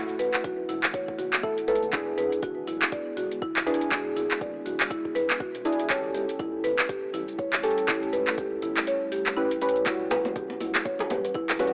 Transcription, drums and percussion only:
0.09 closed hi-hat
0.19 open hi-hat, cabasa
0.34 clap, closed hi-hat, cabasa
0.44 kick, closed hi-hat, cabasa
0.69 open hi-hat, cabasa
0.84 clap, closed hi-hat, cabasa
0.94 kick, closed hi-hat, cabasa
1.08 kick
1.19 open hi-hat, cabasa
1.33 clap, closed hi-hat, cabasa
1.44 kick, cabasa
1.58 closed hi-hat
1.68 open hi-hat, cabasa
1.75 closed hi-hat
1.83 closed hi-hat, cabasa
1.93 kick, clap, closed hi-hat, cabasa
2.18 open hi-hat, cabasa
2.32 closed hi-hat, cabasa
2.43 kick, closed hi-hat, cabasa
2.67 open hi-hat, cabasa
2.82 clap, closed hi-hat, cabasa
2.92 kick, closed hi-hat, cabasa
3.17 open hi-hat, cabasa
3.32 closed hi-hat, cabasa
3.42 kick, cabasa
3.57 clap, closed hi-hat
3.67 open hi-hat, cabasa
3.74 closed hi-hat
3.81 closed hi-hat, cabasa
3.92 kick, clap, closed hi-hat
4.17 open hi-hat, cabasa
4.31 clap, closed hi-hat, cabasa
4.41 kick, closed hi-hat, cabasa
4.66 open hi-hat, cabasa
4.80 clap, closed hi-hat, cabasa
4.91 kick, closed hi-hat, cabasa
5.05 kick
5.16 open hi-hat, cabasa
5.30 clap, closed hi-hat, cabasa
5.40 kick, cabasa
5.55 closed hi-hat
5.65 open hi-hat, cabasa
5.72 closed hi-hat
5.80 closed hi-hat, cabasa
5.90 kick, clap, closed hi-hat, cabasa
6.14 open hi-hat, cabasa
6.29 closed hi-hat, cabasa
6.39 kick, closed hi-hat, cabasa
6.64 open hi-hat, cabasa
6.79 clap, closed hi-hat, cabasa
6.89 kick, closed hi-hat, cabasa
7.14 open hi-hat, cabasa
7.28 closed hi-hat, cabasa
7.39 kick, cabasa
7.53 clap, closed hi-hat
7.63 open hi-hat, cabasa
7.71 closed hi-hat
7.78 closed hi-hat, cabasa
7.88 kick, clap, closed hi-hat
8.03 closed hi-hat
8.13 open hi-hat, cabasa
8.27 clap, closed hi-hat, cabasa
8.38 kick, closed hi-hat, cabasa
8.62 open hi-hat, cabasa
8.77 clap, closed hi-hat, cabasa
8.87 closed hi-hat, cabasa
9.12 open hi-hat, cabasa
9.26 clap, closed hi-hat, cabasa
9.37 cabasa
9.51 closed hi-hat
9.61 open hi-hat, cabasa
9.69 closed hi-hat
9.76 closed hi-hat, cabasa
9.86 kick, clap, closed hi-hat, muted conga, cabasa
10.10 open hi-hat, djembe slap, muted conga, djembe tone, cabasa
10.25 closed hi-hat, high conga, cabasa
10.36 kick, closed hi-hat, djembe tone, cabasa
10.50 muted conga
10.61 open hi-hat, high conga, cabasa
10.75 clap, closed hi-hat, muted conga, djembe tone, cabasa
10.85 kick, closed hi-hat, high conga, cabasa
10.99 muted conga, djembe slap, djembe tone, low conga
11.10 open hi-hat, djembe slap, high conga, cabasa
11.25 closed hi-hat, cabasa
11.34 kick, muted conga, djembe tone, cabasa
11.49 clap, closed hi-hat, djembe slap
11.59 open hi-hat, muted conga, djembe tone, cabasa
11.67 closed hi-hat

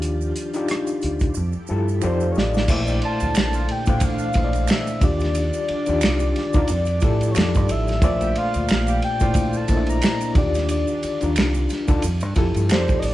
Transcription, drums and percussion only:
0.02 closed hi-hat, maracas
0.21 maracas
0.36 closed hi-hat, maracas
0.54 closed hi-hat, maracas
0.69 finger snap, cross-stick, closed hi-hat, maracas
0.87 closed hi-hat, maracas
1.01 closed hi-hat, maracas
1.20 kick, closed hi-hat, maracas
1.34 maracas
1.53 maracas
1.67 maracas
1.89 maracas
2.02 finger snap, maracas
2.20 maracas
2.35 snare, maracas
2.54 snare, maracas
2.68 kick, crash, maracas
2.87 maracas
3.02 ride
3.20 ride, maracas
3.35 finger snap, ride, maracas
3.37 finger snap, snare
3.53 ride, maracas
3.69 ride
3.86 kick, ride, maracas
4.00 kick, ride, maracas
4.19 maracas
4.33 kick, ride, maracas
4.53 ride, maracas
4.68 finger snap, ride, maracas
4.70 finger snap, snare
4.87 ride, maracas
5.01 kick, ride, maracas
5.20 snare, ride, maracas
5.35 ride, maracas
5.53 ride, maracas
5.68 ride
5.86 ride, maracas
6.01 finger snap, ride, maracas
6.03 finger snap, snare
6.19 ride, maracas
6.36 snare, ride
6.53 kick, ride, maracas
6.67 ride, maracas
6.86 ride, maracas
7.00 kick, ride, maracas
7.21 ride, maracas
7.35 finger snap, ride, maracas
7.38 finger snap, snare
7.55 kick, ride, maracas
7.69 ride, maracas
7.88 snare, ride, maracas
8.02 kick, ride, maracas
8.21 ride, maracas
8.35 ride
8.54 ride, maracas
8.69 finger snap, ride, maracas
8.71 finger snap, snare
8.87 ride, maracas
9.02 ride
9.20 kick, ride, maracas
9.34 kick, ride, maracas
9.53 maracas
9.68 kick, ride, maracas
9.87 ride, maracas
10.02 finger snap, snare, ride, maracas
10.21 ride, maracas
10.35 kick, ride, maracas
10.55 snare, ride, maracas
10.69 ride, maracas
10.87 maracas
11.03 ride, maracas
11.21 ride, maracas
11.36 finger snap, ride, maracas
11.38 finger snap, snare
11.54 maracas
11.69 snare, ride, maracas
11.88 kick, ride, maracas
12.02 ride, maracas
12.20 ride, maracas
12.35 kick, ride, maracas
12.54 ride, maracas
12.69 finger snap, ride, maracas
12.71 finger snap, snare
12.88 kick, ride, maracas
13.02 open hi-hat, ride, maracas

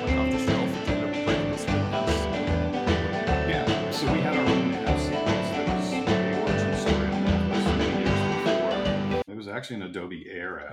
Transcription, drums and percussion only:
0.07 kick, closed hi-hat
0.33 kick, closed hi-hat
0.48 snare, closed hi-hat
0.74 snare, closed hi-hat
0.87 kick, closed hi-hat
1.14 closed hi-hat
1.28 snare, closed hi-hat
1.53 closed hi-hat
1.68 kick, closed hi-hat
1.94 closed hi-hat
2.07 snare, closed hi-hat
2.33 snare, closed hi-hat
2.47 kick, closed hi-hat
2.73 closed hi-hat
2.87 snare, closed hi-hat
3.13 closed hi-hat
3.27 kick, closed hi-hat
3.53 kick, closed hi-hat
3.67 snare, closed hi-hat
3.92 closed hi-hat
4.07 kick, closed hi-hat
4.32 closed hi-hat
4.46 snare, closed hi-hat
4.72 closed hi-hat
4.87 kick, closed hi-hat
5.12 closed hi-hat
5.27 snare, closed hi-hat
5.52 snare, closed hi-hat
5.67 kick, closed hi-hat
5.93 closed hi-hat
6.07 snare, closed hi-hat
6.33 closed hi-hat
6.47 kick, closed hi-hat
6.72 kick, closed hi-hat
6.86 snare, closed hi-hat
7.12 closed hi-hat
7.26 kick, snare
7.53 snare
7.66 snare
7.79 snare
8.06 kick, crash
8.32 ride
8.46 snare, ride
8.71 ride
8.85 kick, snare, ride
9.11 ride

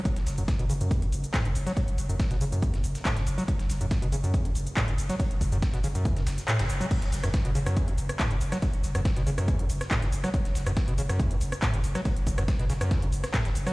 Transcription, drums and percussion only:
0.05 kick, closed hi-hat, shaker
0.16 snare, closed hi-hat
0.27 snare, closed hi-hat, open hi-hat, shaker
0.38 closed hi-hat, shaker
0.48 kick, snare, closed hi-hat, shaker
0.59 closed hi-hat
0.70 closed hi-hat, open hi-hat, shaker
0.81 closed hi-hat, shaker
0.91 kick, closed hi-hat, shaker
1.02 closed hi-hat
1.12 closed hi-hat, open hi-hat, shaker
1.24 closed hi-hat, shaker
1.34 kick, snare, clap, closed hi-hat, shaker
1.45 closed hi-hat
1.55 closed hi-hat, open hi-hat, shaker
1.67 snare, closed hi-hat, shaker
1.77 kick, closed hi-hat, open hi-hat, shaker
1.88 closed hi-hat
1.98 closed hi-hat, open hi-hat, shaker
2.10 closed hi-hat, shaker
2.20 kick, snare, closed hi-hat, shaker
2.31 snare, closed hi-hat
2.41 closed hi-hat, open hi-hat, shaker
2.52 closed hi-hat, shaker
2.62 kick, closed hi-hat, shaker
2.74 snare, closed hi-hat
2.84 closed hi-hat, open hi-hat, shaker
2.95 snare, closed hi-hat, shaker
3.05 kick, snare, clap, closed hi-hat, shaker
3.16 snare, closed hi-hat
3.27 closed hi-hat, open hi-hat, shaker
3.38 snare, open hi-hat, shaker
3.48 kick, closed hi-hat, shaker
3.59 snare, closed hi-hat
3.70 snare, closed hi-hat, open hi-hat, shaker
3.81 closed hi-hat, shaker
3.91 kick, snare, closed hi-hat, shaker
4.02 closed hi-hat
4.12 closed hi-hat, open hi-hat, shaker
4.24 closed hi-hat, shaker
4.34 kick, closed hi-hat, shaker
4.45 closed hi-hat
4.55 closed hi-hat, open hi-hat, shaker
4.67 closed hi-hat, shaker
4.77 kick, snare, clap, closed hi-hat, shaker
4.88 closed hi-hat
4.98 closed hi-hat, open hi-hat, shaker
5.09 snare, closed hi-hat, shaker
5.20 kick, closed hi-hat, open hi-hat, shaker
5.31 closed hi-hat
5.41 kick, closed hi-hat, open hi-hat, shaker
5.52 closed hi-hat, shaker
5.62 kick, snare, closed hi-hat, shaker
5.74 snare, closed hi-hat
5.84 closed hi-hat, open hi-hat, shaker
5.95 closed hi-hat, shaker
6.05 kick, closed hi-hat, shaker
6.16 snare, closed hi-hat
6.27 snare, closed hi-hat, open hi-hat, shaker
6.38 snare, closed hi-hat, shaker
6.48 clap, closed hi-hat, shaker
6.59 snare, closed hi-hat
6.70 snare, open hi-hat, shaker
6.81 closed hi-hat, open hi-hat, shaker
6.91 kick, closed hi-hat, crash, shaker
7.02 snare, closed hi-hat
7.12 snare, closed hi-hat, open hi-hat, shaker
7.24 cross-stick, closed hi-hat, shaker
7.34 kick, snare, closed hi-hat, shaker
7.45 closed hi-hat
7.55 closed hi-hat, open hi-hat, shaker
7.66 cross-stick, closed hi-hat, shaker
7.77 kick, closed hi-hat, shaker
7.88 closed hi-hat
7.98 closed hi-hat, open hi-hat, shaker
8.09 cross-stick, closed hi-hat, shaker
8.20 kick, snare, clap, closed hi-hat, shaker
8.31 closed hi-hat
8.41 closed hi-hat, open hi-hat, shaker
8.52 cross-stick, snare, closed hi-hat, shaker
8.62 kick, closed hi-hat, open hi-hat, shaker
8.73 closed hi-hat
8.84 closed hi-hat, open hi-hat, shaker
8.95 cross-stick, closed hi-hat, shaker
9.05 kick, snare, closed hi-hat, shaker
9.16 snare, closed hi-hat
9.27 closed hi-hat, open hi-hat, shaker
9.38 cross-stick, closed hi-hat, shaker
9.48 kick, closed hi-hat, shaker
9.59 closed hi-hat
9.70 closed hi-hat, open hi-hat, shaker
9.81 cross-stick, snare, closed hi-hat, shaker
9.91 kick, snare, clap, closed hi-hat, shaker
10.02 snare, closed hi-hat
10.13 closed hi-hat, open hi-hat, shaker
10.24 cross-stick, snare, open hi-hat, shaker
10.34 kick, closed hi-hat, shaker
10.45 snare, closed hi-hat
10.55 snare, closed hi-hat, open hi-hat, shaker
10.67 cross-stick, closed hi-hat, shaker
10.77 kick, snare, closed hi-hat, shaker
10.88 closed hi-hat
10.98 closed hi-hat, open hi-hat, shaker
11.09 cross-stick, closed hi-hat, shaker
11.20 kick, closed hi-hat, shaker
11.31 closed hi-hat
11.41 closed hi-hat, open hi-hat, shaker
11.52 cross-stick, closed hi-hat, shaker
11.62 kick, snare, clap, closed hi-hat, shaker
11.74 closed hi-hat
11.84 closed hi-hat, open hi-hat, shaker
11.95 cross-stick, snare, closed hi-hat, shaker
12.05 kick, closed hi-hat, open hi-hat, shaker
12.17 closed hi-hat
12.27 kick, closed hi-hat, open hi-hat, shaker
12.38 cross-stick, closed hi-hat, shaker
12.48 kick, snare, closed hi-hat, shaker
12.59 snare, closed hi-hat
12.70 snare, closed hi-hat, open hi-hat, shaker
12.81 cross-stick, closed hi-hat, shaker
12.91 kick, snare, closed hi-hat, shaker
13.02 closed hi-hat
13.12 closed hi-hat, open hi-hat, shaker
13.24 cross-stick, snare, closed hi-hat, shaker
13.34 kick, snare, clap, closed hi-hat, shaker
13.45 snare, closed hi-hat
13.55 closed hi-hat, open hi-hat, shaker
13.67 cross-stick, snare, open hi-hat, shaker

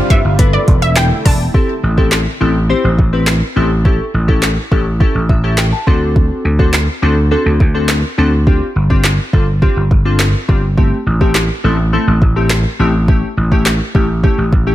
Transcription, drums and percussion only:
0.10 kick, closed hi-hat
0.39 kick, closed hi-hat
0.68 kick, closed hi-hat
0.82 closed hi-hat
0.96 snare, clap, closed hi-hat
1.26 kick, open hi-hat
1.54 kick
1.98 kick
2.12 snare, clap
2.99 kick
3.27 snare, clap
3.85 kick
4.28 kick
4.43 snare, clap
4.72 kick
5.00 kick
5.29 kick
5.58 snare, clap
5.87 kick
6.16 kick
6.59 kick
6.73 snare, clap
7.60 kick
7.89 snare, clap
8.47 kick
8.90 kick
9.04 snare, clap
9.33 kick
9.62 kick
9.91 kick
10.19 snare, clap
10.49 kick
10.78 kick
11.21 kick
11.35 snare, clap
12.22 kick
12.50 snare, clap
13.08 kick
13.52 kick
13.66 snare, clap
13.95 kick
14.24 kick
14.53 kick

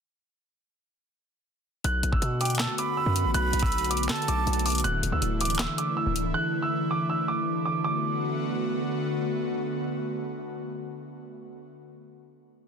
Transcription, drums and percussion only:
1.84 closed hi-hat
2.03 closed hi-hat
2.13 kick
2.22 closed hi-hat
2.41 closed hi-hat
2.45 closed hi-hat
2.50 closed hi-hat
2.55 closed hi-hat
2.59 snare, clap, closed hi-hat
2.78 closed hi-hat
3.16 closed hi-hat
3.34 closed hi-hat
3.53 closed hi-hat
3.59 kick, closed hi-hat
3.66 closed hi-hat
3.72 closed hi-hat
3.78 closed hi-hat
3.84 closed hi-hat
3.91 closed hi-hat
3.97 closed hi-hat
4.03 closed hi-hat
4.09 snare, clap, closed hi-hat
4.16 closed hi-hat
4.22 closed hi-hat
4.28 closed hi-hat
4.47 closed hi-hat
4.53 closed hi-hat
4.59 closed hi-hat
4.66 closed hi-hat, open hi-hat
4.70 closed hi-hat
4.72 closed hi-hat
4.75 closed hi-hat
4.78 closed hi-hat
4.80 closed hi-hat
4.84 closed hi-hat
5.03 closed hi-hat
5.22 closed hi-hat
5.41 closed hi-hat
5.45 closed hi-hat
5.50 closed hi-hat
5.55 closed hi-hat
5.59 snare, clap, closed hi-hat
5.78 closed hi-hat
6.16 closed hi-hat

